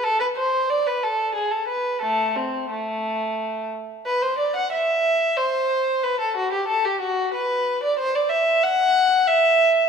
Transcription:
\new Staff \with { instrumentName = "Violin" } { \time 3/4 \key a \minor \tempo 4 = 92 a'16 b'16 c''8 d''16 b'16 a'8 gis'16 a'16 b'8 | <a a'>8 c'8 a4. r8 | \key e \minor b'16 c''16 d''16 fis''16 e''4 c''4 | b'16 a'16 fis'16 g'16 a'16 g'16 fis'8 b'8. d''16 |
c''16 d''16 e''8 fis''4 e''4 | }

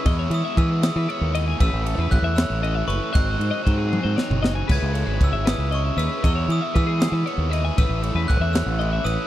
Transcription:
<<
  \new Staff \with { instrumentName = "Glockenspiel" } { \time 6/8 \key e \major \tempo 4. = 78 e'''8 dis'''8 e'''8 dis'''4 r8 | e'''4 fis'''8 e'''4 cis'''8 | fis'''4. r4. | gis'''4 e'''8 dis'''8 cis'''8 e'''8 |
e'''8 dis'''8 e'''8 dis'''4 r8 | e'''4 fis'''8 e'''4 dis'''8 | }
  \new Staff \with { instrumentName = "Clean electric guitar" } { \time 6/8 \key e \major dis''16 cis''8 e''16 b'16 gis'8 b'16 cis''8 dis''16 gis''16 | b'8 a'16 b'8 e''16 cis''8 dis''16 e''16 b'8 | dis''16 bis'8 dis''16 bis'16 gis'8 bis'16 cis''8 dis''16 gis''16 | b'8 a'16 b'8 e''16 b'8 dis''16 e''16 b'8 |
dis''16 cis''8 e''16 b'16 gis'8 b'16 cis''8 dis''16 gis''16 | b'8 a'16 b'8 e''16 cis''8 dis''16 e''16 b'8 | }
  \new Staff \with { instrumentName = "Overdriven electric guitar" } { \time 6/8 \key e \major <e gis b e'>8 <gis b e'>8 <e gis b e'>8 <gis b e'>8 <e gis b e'>8 <gis b e'>8 | <a, e a cis' e'>8 <a cis' e'>8 <e a cis' e'>8 <a cis' e'>8 <e a cis' e'>8 <a cis' e'>8 | <gis, dis fis bis dis'>8 <fis bis dis'>8 <dis fis bis dis'>8 <fis bis dis'>8 <dis fis bis dis'>8 <fis bis dis'>8 | <cis gis cis' e'>8 <gis cis' e'>8 <cis gis cis' e'>8 <gis cis' e'>8 <cis gis cis' e'>8 <gis cis' e'>8 |
<e gis b e'>8 <gis b e'>8 <e gis b e'>8 <gis b e'>8 <e gis b e'>8 <gis b e'>8 | <a, e a cis' e'>8 <a cis' e'>8 <e a cis' e'>8 <a cis' e'>8 <e a cis' e'>8 <a cis' e'>8 | }
  \new Staff \with { instrumentName = "Fingered electric bass" } { \clef bass \time 6/8 \key e \major e,8 e16 r16 e8. e16 r16 dis,8. | a,,16 a,,8 e,16 a,,16 e,8 a,,8. fis,,16 r16 | gis,,8 gis,16 r16 gis,8. gis,16 r16 fis,,8. | cis,16 cis,8 gis,,16 cis,16 gis,,8 cis,8. dis,16 r16 |
e,8 e16 r16 e8. e16 r16 dis,8. | a,,16 a,,8 e,16 a,,16 e,8 a,,8. a,,16 r16 | }
  \new DrumStaff \with { instrumentName = "Drums" } \drummode { \time 6/8 <bd cymr>8 cymr8 <bd cymr>8 <cymr sn>8 cymr8 cymr8 | <bd cymr>8 cymr8 <bd cymr>8 <cymr sn>8 cymr8 cymr8 | <bd cymr>8 cymr8 <bd cymr>8 tommh8 sn16 toml16 sn8 | <cymc bd>8 cymr8 <bd cymr>8 <cymr sn>8 cymr8 cymr8 |
<bd cymr>8 cymr8 <bd cymr>8 <cymr sn>8 cymr8 cymr8 | <bd cymr>8 cymr8 <bd cymr>8 <cymr sn>8 cymr8 cymr8 | }
>>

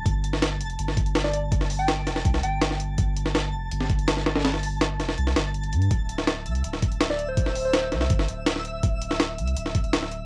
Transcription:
<<
  \new Staff \with { instrumentName = "Synth texture" } { \time 4/4 \key g \dorian \tempo 4 = 164 <a'' a'''>1~ | <a'' a'''>1~ | <a'' a'''>1~ | <a'' a'''>1 |
<e'' e'''>1~ | <e'' e'''>1~ | <e'' e'''>1 | }
  \new Staff \with { instrumentName = "Soft synth lead" } { \time 4/4 \key g \dorian r2. r16 d''16 d''16 r16 | r8. g''4. r16 g''8. r8. | r1 | r1 |
r2. r16 d''16 d''16 c''16~ | c''8. c''4 r2 r16 | r1 | }
  \new Staff \with { instrumentName = "Sub bass" } { \clef bass \time 4/4 \key g \dorian g,,4. f,,8 g,,2~ | g,,4. f,,8 c,8 g,,4. | g,,4. f,,8 g,,2~ | g,,4. f,,8 c,8 g,,4 g,8 |
d,,4. c,8 d,,2~ | d,,4. c,8 g,,8 d,,4. | d,,4. c,8 d,,2 | }
  \new DrumStaff \with { instrumentName = "Drums" } \drummode { \time 4/4 <hh bd>8 hh16 sn16 <hh sn>8 hh16 hh16 hh16 sn16 <hh bd>16 hh16 <hh sn>16 sn16 hh8 | <hh bd>16 sn16 hho8 <hh sn>8 <hh sn>16 sn16 <hh bd>16 sn16 hh8 <hh sn>16 sn16 hh8 | <hh bd>8 hh16 sn16 <hh sn>4 hh16 sn16 <hh bd>16 hh16 <hh sn>16 sn16 <hh sn>16 <hh sn>16 | <hh sn>16 sn16 hho8 <hh sn>8 <hh sn>16 sn16 hh16 sn16 <hh sn>8 hh16 hh16 hh16 hh16 |
<hh bd>8 hh16 sn16 <hh sn>8 hh16 hh16 hh16 sn16 <hh bd>16 hh16 <hh sn>16 sn16 hh8 | <hh bd>16 sn16 hho8 <hh sn>8 <hh sn>16 sn16 <hh bd>16 sn16 hh8 <hh sn>16 sn16 hh8 | <hh bd>8 hh16 sn16 <hh sn>8 hh16 hh16 hh16 sn16 <hh bd>16 hh16 <hh sn>16 sn16 hh8 | }
>>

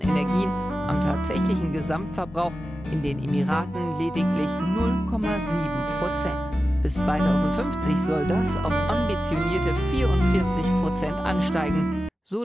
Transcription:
<<
  \new Staff \with { instrumentName = "Tenor saxophone" } { \time 4/4 \key g \major \tempo 4 = 139 b8 b4 d'4 e'4 ees'8~ | ees'4 r2. | b8 b4 d'4 e'4 r8 | ees'8 d'2. r8 |
d'8 d'4 e'4 fis'4 e'8 | d'8 d'4 f'4 g'4 f'8 | b8 b4 d'4 e'4 ees'8 | }
  \new Staff \with { instrumentName = "Nylon-string guitar" } { \time 4/4 \key g \major << { <fis b d'>8 <fis b d'>4. <fis b d'>8 r8 <fis b d'>4 | <ees a>4. <ees a d'>4 <ees a d'>4 <fis b d'>8~ | <fis b d'>8 r4 <fis b d'>4. <fis b d'>4 | <ees a d'>4. <ees a d'>4. <ees a d'>8 r8 |
<fis b d'>8 <fis b d'>4. <fis b d'>8 r8 <fis b d'>8 r8 | <ees a d'>4 r8 <ees a d'>4 <ees a d'>4 <fis b d'>8~ | <fis b d'>8 <fis b d'>4. <fis b d'>4 <fis b d'>8 r8 | } \\ { g,2 d2 | f,2 c2 | g,2 d2 | f,2 c2 |
g,2 d2 | f,2 c2 | g,2 d2 | } >> }
  \new Staff \with { instrumentName = "Upright bass" } { \clef bass \time 4/4 \key g \major g,,2 d,4 d,4 | f,,2 c,4 c,4 | g,,2 d,4 d,4 | f,,2 c,4 c,4 |
g,,2 d,4 fis,,4 | f,,2 c,4 c,4 | g,,2 d,4 d,4 | }
>>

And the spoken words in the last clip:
Energien am tatsächlichen Gesamtverbrauch in den Emiraten lediglich 0,7 Prozent. Bis 2050 soll das auf ambitionierte 44 Prozent ansteigen, so